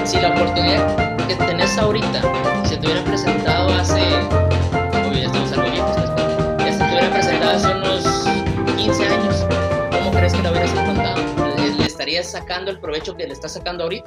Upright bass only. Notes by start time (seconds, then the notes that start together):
Already playing: A#1
0.15 F2
0.98 A1
1.40 A1
1.81 C2
2.65 A#1
3.06 A#1
3.47 F2
4.31 F1
4.72 F1
5.14 C2
5.55 C2
5.77 D2
5.97 D#2
6.39 D#2
6.80 A#1
7.64 E2
8.05 E2
8.47 G2
9.30 F2
9.71 F2
10.13 F2
10.96 A#1
11.37 A#1
11.79 F2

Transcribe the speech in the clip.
Si la oportunidad que tenés ahorita se te hubiera presentado hace, obvio, ya estamos algo viejos, pues, pero ya se te hubiera presentado hace unos 15 años, ¿cómo crees que lo hubieras afrontado? ¿Le, estarías sacando el provecho que le estás sacando ahorita?